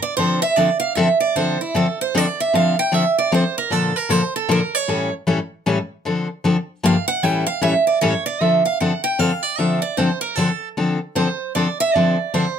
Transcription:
0.02 D5
0.17 D3 F3 C4 D4 A4 C5
0.42 E5
0.56 D3 F3 C4 D4 A4 D5
0.80 F5
0.95 D3 F3 C4 D4 A4 E5
1.20 D5
1.36 D3 F3 C4 D4 A4 C5
1.61 E4
1.74 D3 F3 C4 D4 A4
2.01 C5
2.15 D3 F3 C4 D4 A4 D5
2.40 E5
2.53 D3 F3 C4 D4 A4 F5
2.79 G5
2.92 D3 F3 C4 D4 A4 E5
3.18 D5
3.32 D3 F3 C4 D4 A4 C5
3.58 A#4
3.70 A#2 D3 F3 A#3 D4 A4
3.96 A#4
4.09 A#2 D3 F3 A#3 D4 A4 C5
4.36 A4
4.48 A#2 D3 F3 A#3 D4 A4 A#4
4.75 C#5
4.88 A2 E3 G3 C#4 E4 A4
5.27 A2 E3 G3 C#4 E4 A4
5.66 A2 E3 G3 C#4 E4 A4
6.05 D3 F3 C4 D4 A4
6.44 D3 F3 C4 D4 A4
6.83 G2 D3 F3 A#3 D4 G4 F5
7.08 F#5
7.23 A2 E3 G3 C#4 E4 A4 G5
7.46 F5
7.61 A2 E3 G3 C#4 E4 A4 E5
7.87 D5
8.01 A2 E3 G3 C#4 E4 A4 C#5
8.26 D5
8.41 D3 F3 C4 D4 A4 E5
8.65 F5
8.80 D3 F3 C4 D4 A4 F#5
9.04 G5
9.19 D3 F3 C4 D4 A4 F5
9.43 D5
9.58 D3 F3 C4 D4 A4 E5
9.82 D5
9.97 D3 F3 C4 D4 A4 C5
10.21 A#4
10.36 D3 F3 C4 D4 A4
10.77 D3 F3 C4 D4 A4
11.15 D3 F3 C4 D4 A4 C5
11.55 D3 F3 C4 D4 A4 D5
11.80 E5
11.94 D3 F3 C4 D4 A4 D5
12.34 D3 F3 C4 D4 A4 C5

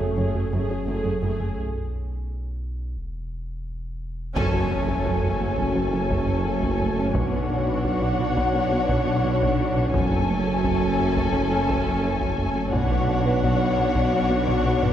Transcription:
Already playing: F#1 A3 C#4 G#4 C#5
0.00 F#2 F#3
0.17 F#1 F#2 F#3 A3 C#4 G#4
0.35 F#2 F#4
0.52 F#1 F#2 F#3 A3 G#4
0.70 F#3 C#4
0.87 F#1 F#2 A3 F#4 G#4
1.04 F#2 F#3
1.22 F#1 F#2 A3 G#4
1.40 F#2 A3
1.58 B1
2.98 E1
4.36 F#1 F#2 F#3 A3 C#4 A4 C#5 G#5, taiko, impact
4.53 F#2 F#4
4.71 F#2 A3
4.88 F#2 F#4
5.05 F#2 F#3, taiko
5.23 F#2
5.40 F#2 F#4
5.57 F#2 F#3, taiko
5.75 F#3
5.93 F#3 C#4
6.10 F#2 F#3, taiko
6.28 F#2
6.45 F#2 F#4
6.63 F#2 F#3, taiko
6.81 F#2 A3
6.98 F#2 A3
7.15 B1 B2 B3 D4 F#4 C#5 F#5, taiko
7.32 B2 B4
7.50 B2 D4
7.67 B2 B4
7.84 B2 B3, taiko
8.02 B2
8.19 B2 B4
8.37 B2 B3, taiko
8.55 B3
8.72 B3 F#4
8.89 B2 B3, taiko
9.07 B2
9.25 B2 B4
9.42 B2 B3, taiko
9.60 B2 D4
9.77 B2 D4
9.94 F#1 F#2 F#3 A3 C#4 A4 C#5 G#5, taiko
10.12 F#2 F#4
10.29 F#2 A3
10.47 F#2 F#4
10.64 F#2 F#3, taiko
10.82 F#2
10.99 F#2 F#4
11.17 F#2 F#3, taiko
11.34 F#3
11.52 F#3 C#4
11.69 F#2 F#3, taiko
11.86 F#2
12.04 F#2 F#4
12.21 F#2 F#3, taiko
12.38 F#2 A3
12.56 F#2 A3
12.73 B1 B2 B3 D4 F#4 C#5 F#5, taiko
12.91 B2 B4
13.08 B2 D4
13.26 B2 B4
13.43 B2 B3, taiko
13.61 B2
13.78 B2 B4
13.95 B2 B3, taiko
14.13 B3
14.30 B3 F#4
14.48 B2 B3, taiko
14.66 B2
14.83 B2 B4, taiko low-mid

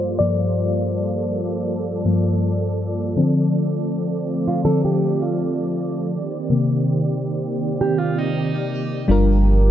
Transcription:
Already playing: G3 A#3 F4 A4 C5 D5
0.19 G2 F3 A#3 D5
2.05 G2 F3 A#3
3.16 D3 F3 A3 C4
4.48 F4
4.65 D3 F3 C4 A4
4.85 G4
5.22 F4
6.13 D#3 A#3 C4 G4
6.50 C3 D#3 A#3
7.81 G4
7.98 F4
8.18 D#4
9.08 G1 F3 G3 A#3 D4 F4 G4 A#4

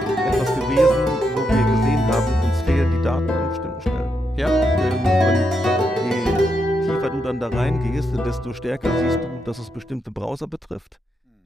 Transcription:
Already playing: E4 F#4 G4
0.00 B1 G4
0.06 G4 A4
0.17 F#4
0.29 B1 B2 G4
0.46 A4
0.61 B4
0.76 C5
0.89 E4 F#4 G4 B4
1.07 A4
1.21 G4
1.36 B4
1.49 A1 A3 A4
1.67 G4
1.82 F#4
1.97 E4
2.08 E4 A4 C5
2.12 G4
2.27 F#4
2.37 E2
2.42 E4
2.67 E2 E3
3.28 E4 A4 C5
3.86 B1 B3
4.45 D#4 F#4 B4 D#5
4.62 E4
4.74 F#2 F#4
4.91 G4
5.04 F#2 F#3 F#4
5.20 E4
5.35 D#4
5.51 E4
5.64 F#4 B4 D#5
5.79 G4 A4
5.96 A4
6.11 B4
6.25 E2 E3 G4
6.35 F#4 G4
6.88 E4 G4 B4
7.20 B1
7.52 B1 B2
8.18 E4 G4 B4
8.83 E2 B2 E3 G3 B3 E4

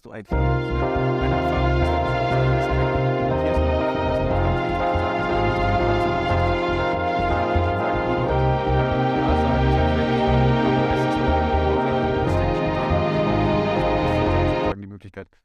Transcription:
0.31 C2 C3 C4 D#4 F4 A#4 F5
0.70 C2
0.82 C3 C4 D#4 G4, muted upright bass stroke
0.95 C3
1.20 C2
1.31 D#2 C3 C4 D#4 C5
1.56 C2
1.81 D#2 C3 C4 D#4 A4
1.89 A#4
2.06 B1
2.30 C2 C3 C4 D#4 G4
2.69 C2
2.81 C3 C4 D#4 A#4, muted upright bass stroke
2.94 C3
3.20 C2
3.30 D#2 C3 C4 D#4 C5 D#5
3.56 D#2
3.79 C3 C4 D#4 A#4
3.95 F2
4.05 D#1
4.20 E1
4.30 F1 F3 C4 D#4 F4 G#4 F5
4.69 F1
4.79 F3 C4 D#4 G#4, muted upright bass stroke
4.94 F2
5.19 G1
5.29 G#1 F3 C4 D#4 G4
5.36 G#4
5.56 G1
5.80 G#1 F3 C4 D#4 G4
5.87 G#4
6.06 E1
6.29 F1 F3 C4 D#4 G#4
6.68 F1
6.78 F3 C4 D#4 A#4, muted upright bass stroke
6.93 F2
7.19 F1
7.30 F2 F3 C4 D#4 G#4
7.55 F2
7.68 G2
7.79 F3 C4 D#4 G#4
7.92 A1
8.04 A#1
8.17 B1
8.28 C2 C3 A#3 C4 D#4 G4 A#4 G5
8.66 C2
8.78 C3 C4 D#4 A#4, muted upright bass stroke
8.91 C3
9.16 C2
9.27 D#2 C3 C4 D#4 A#4
9.53 C2
9.76 D#2 C3 C4 D#4 A#4
10.02 B1
10.26 C2 C3 C4 D#4 G#4
10.34 A#4
10.66 C2
10.76 C3 C4 D#4 G#4, muted upright bass stroke
10.83 A#4
10.90 C3
11.15 C2
11.26 D#2 C3 C4 D4 A#4
11.33 D#4
11.52 D#2
11.76 C3 C4 D#4 A#4
11.90 F2
12.02 D#1
12.15 E1
12.25 F1 D#3 F3 G#3 C4 D#4 F4 G#4 D#5
12.66 F1
12.76 F3 C4 D#4 G4, muted upright bass stroke
12.90 F2
13.15 G1
13.27 G#1 F3 C4 D#4 G#4
13.52 G1
13.76 G#1 F3 C4 D#4 G#4
14.02 E1
14.26 F1 F3 C4 D#4 F4
14.65 F1

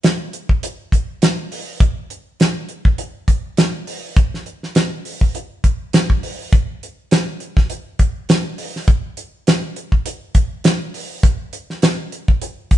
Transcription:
0.03 snare, closed hi-hat
0.33 closed hi-hat
0.49 kick
0.63 closed hi-hat
0.92 kick, closed hi-hat
1.22 snare, closed hi-hat
1.52 open hi-hat
1.80 kick, closed hi-hat
2.10 closed hi-hat
2.40 snare, closed hi-hat
2.69 closed hi-hat
2.85 kick
2.98 closed hi-hat
3.28 kick, closed hi-hat
3.57 snare, closed hi-hat
3.87 open hi-hat
4.17 kick, closed hi-hat
4.34 snare
4.46 closed hi-hat
4.63 snare
4.75 snare, closed hi-hat
5.05 open hi-hat
5.21 kick
5.35 closed hi-hat
5.64 kick, closed hi-hat
5.93 snare, closed hi-hat
6.10 kick
6.23 open hi-hat
6.53 kick, closed hi-hat
6.83 closed hi-hat
7.11 snare, closed hi-hat
7.40 closed hi-hat
7.57 kick, snare
7.70 closed hi-hat
7.99 kick, closed hi-hat
8.29 snare, closed hi-hat
8.58 open hi-hat
8.76 snare
8.88 kick, closed hi-hat
9.17 closed hi-hat
9.47 snare, closed hi-hat
9.76 closed hi-hat
9.92 kick
10.06 closed hi-hat
10.35 kick, closed hi-hat
10.64 snare, closed hi-hat
10.94 open hi-hat
11.23 kick, closed hi-hat
11.53 closed hi-hat
11.70 snare
11.82 snare, closed hi-hat
12.12 closed hi-hat
12.28 kick
12.42 closed hi-hat
12.71 kick, closed hi-hat

